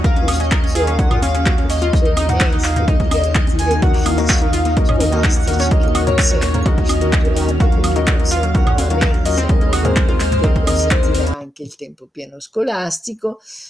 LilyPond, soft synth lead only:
\new Staff \with { instrumentName = "Soft synth lead" } { \time 4/4 \key ges \lydian \tempo 4 = 127 f''8. ees''8. f''8 ges''8 f''4 ees''8 | ees''8. ges''8. f''8 ees''8 ees''8 ees''8 aes''8 | ges''8 f''4. ees''8 ees''8 ges''4 | ees''8. des''8. des''8 ees''4. r8 |
f''8. ees''8. f''8 ges''8 f''4 ees''8 | ees''8. c''8. c''8 ees''8 ees''8 c''8. r16 | }